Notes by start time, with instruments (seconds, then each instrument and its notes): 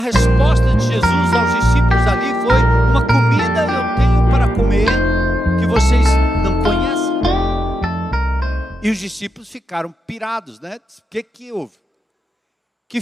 0.12 fingered electric bass A#1, clean electric guitar A#2 D3 F3 A#3 D4 C5, synth keys G3 D4 F4
0.16 clean electric guitar G4, synth keys A#4
0.73 fingered electric bass A#2
1.02 fingered electric bass F2, clean electric guitar F3 A#3 D4 G4 A#4
1.32 clean electric guitar F3 A#3 D4 G4 A#4
1.62 fingered electric bass A#1
1.91 clean electric guitar F3 A#3 D4 G4
2.49 fingered electric bass A#1, clean electric guitar A#2 D3 F3 A#3 D4 G4 A#4, synth keys G3 D4 F4
2.54 synth keys A4
2.60 synth keys A#4
3.09 fingered electric bass A#2, clean electric guitar A#4
3.38 fingered electric bass F2, clean electric guitar A#3 D4 G4 A4
3.42 clean electric guitar F3
3.68 clean electric guitar F3 A#3 D4 G4
3.97 fingered electric bass A#1
4.27 clean electric guitar F3 A#3 D4 G4
4.56 fingered electric bass G1, synth keys G3 D4 F4 A#4
4.85 fingered electric bass F1, clean electric guitar F2 C3 C5, synth keys A3 D#4 F4
4.89 clean electric guitar D#3 A3 D#4, synth keys C5
5.46 fingered electric bass F2
5.76 fingered electric bass C2, clean electric guitar A4
6.04 clean electric guitar C3 D#3 A3 D#4 A4
6.35 fingered electric bass F1
6.63 clean electric guitar C3 D#3 A3 D#4 F4
7.21 fingered electric bass F1, clean electric guitar F2 C3 D#3, synth keys A3 D#4 F4
7.25 clean electric guitar A3 D#4 G4, synth keys D5
7.82 fingered electric bass F2, clean electric guitar A4
8.11 fingered electric bass C2, clean electric guitar A#4
8.40 clean electric guitar C3 D#3 A3 D#4 C5
8.70 fingered electric bass F1
8.98 clean electric guitar C3 D#3 A3 D#4
9.29 fingered electric bass G1